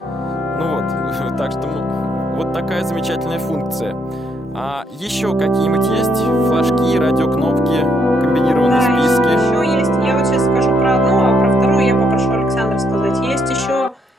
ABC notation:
X:1
M:12/8
L:1/16
Q:3/8=53
K:C
V:1 name="Flugelhorn"
C6 C16 z2 | G12 B6 B6 | c16- c6 z2 |]
V:2 name="Cornet"
F6 E12 z6 | z12 G12 | E2 A2 G2 E2 A2 G8 E2 F2 G2 |]
V:3 name="Euphonium"
G,6 G,16 z2 | E12 F6 F6 | E16- E6 z2 |]
V:4 name="Trombone"
E,6 E,16 z2 | G,4 A,2 B,4 C2 D3 B, C2 B,4 A,2 | G,16- G,6- G, z |]
V:5 name="Tuba" clef=bass
C,,16- C,,6 z2 | C,,24 | C,,16- C,,6 z2 |]